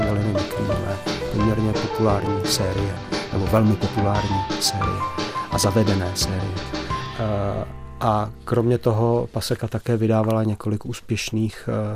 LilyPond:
<<
  \new Staff \with { instrumentName = "Honky-tonk piano" } { \time 4/4 \key c \major \tempo 4 = 175 <b' d'' g''>8 <b' d'' g''>8 <b' g''>8 <b' d'' f''>8 <b' d'' g''>8 <b' d'' a''>8 <b' d'' g''>8 <b' d'' f''>8 | <c'' e'' g''>8 <c'' e'' g''>8 <c'' e'' g''>8 <c'' e'' bes''>8 <c'' f'' a''>8 <c'' f'' c'''>8 <c'' f'' a''>8 <c'' f'' c'''>8 | <b' d'' g''>8 <b' d'' g''>8 <b' d'' g''>8 <b' d'' e'' g''>8 <b' d'' f'' g''>8 <b' d'' f'' g''>8 <b' d'' g'' a''>8 <b' d'' g'' b''>8 | <c'' e'' g''>8 <c'' e'' g''>8 <c'' e'' g''>8 <c'' e'' g''>8 <c'' f'' a''>8 <c'' f'' a''>8 <c'' f'' a''>8 <c'' f'' g''>8 |
<d'' g'' b''>8 <d'' g'' b''>8 <d'' g'' b''>8 <d'' g'' b''>8 <d'' g'' b''>8 <d'' g'' b''>8 <d'' g'' b''>8 <d'' g'' b''>8 | <e'' g'' c'''>1~ | <e'' g'' c'''>1 | }
  \new Staff \with { instrumentName = "Upright piano" } { \time 4/4 \key c \major e''4 d''8 b'8 d''4 r8 b'8 | c''4 bes'8 a'8 g'8 a'4 b'8~ | b'2. r8 g''8 | bes''8 a''4 g''8 d'''8 c'''4 c'''8 |
b''2. r4 | c'''1~ | c'''1 | }
  \new Staff \with { instrumentName = "Steel-string acoustic guitar" } { \time 4/4 \key c \major <g, d f b f' g'>8 <f b f' g'>8 <f b f' g'>8 <f b f' g'>8 <g, d f b f' g'>8 <f b f' g'>8 <f b f' g'>8 <f b f' g'>8 | <c g bes e' g'>8 <bes e' g'>8 <g bes e' g'>8 <bes e' g'>8 <f c' ees' a'>8 <c' ees' a'>8 <f c' ees' a'>8 <c' ees' a'>8 | <g, d f b d' g'>8 <f b d' g'>8 <f b d' g'>8 <f b d' g'>8 <g, d f b d' g'>8 <f b d' g'>8 <f b d' g'>8 <f b d' g'>8 | <c g bes e' g'>8 <bes e' g'>8 <g g'>8 <bes e' g'>8 <f c' ees' a'>8 <c' ees' a'>8 <f c' ees' a'>8 <c' ees' a'>8 |
<g, d f b d' g'>8 <f b d' g'>8 <f b d' g'>8 <f b d' g'>8 <g, d f b d' g'>8 <f b d' g'>8 <f b d' g'>8 <f b d' g'>8 | <c g bes e' a'>1~ | <c g bes e' a'>1 | }
  \new Staff \with { instrumentName = "Upright bass" } { \clef bass \time 4/4 \key c \major b,,8 g,,8 d,8 f,8 d,4 c,4 | c,4 e,4 f,,4 c,4 | g,,8 g,,8 d,8 f,8 d,4 c,4 | c,4 g,4 f,,4 a,,4 |
g,,4 e,4 d,4 c,4 | c,1~ | c,1 | }
  \new DrumStaff \with { instrumentName = "Drums" } \drummode { \time 4/4 <bd sn>8 sn8 <hhp sn>8 sn16 sn16 <bd sn>8 sn8 <hhp sn>8 sn16 sn16 | <bd sn>8 sn8 <hhp sn>8 sn16 sn16 <bd sn>8 sn8 <hhp sn>8 sn16 sn16 | <bd sn>8 sn8 <hhp sn>8 sn16 sn16 <bd sn>8 sn8 <hhp sn>8 tomfh8 | <cymc bd sn>16 sn16 sn8 <hhp sn>8 sn8 <bd sn>8 sn8 <hhp sn>8 sn8 |
<bd sn>16 sn16 sn16 sn16 <hhp sn>8 sn8 <bd sn>8 sn8 <hhp sn>8 sn8 | <cymc bd>4 r4 r4 r4 | r4 r4 r4 r4 | }
>>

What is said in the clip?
Galiny Miklínové. Poměrně populární série, nebo velmi populární série a zavedené série. Eh, a kromě toho Paseka také vydávala několik úspěšných